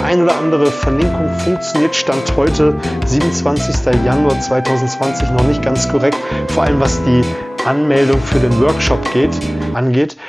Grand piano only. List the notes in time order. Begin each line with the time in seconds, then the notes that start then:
Already playing: C3 A3 B3 E4 G4
0.99 C3 F3 A3 E4
2.09 C3 F3 A3
2.13 E4
2.81 C3 F3 A3 G4
3.92 C3 G3 B3 E4
5.01 C3 E3 G3 B3
6.83 D3 G#3 C4 E4
7.91 D3 G#3 C4
7.96 E4
8.66 D3 G#3 C4 E4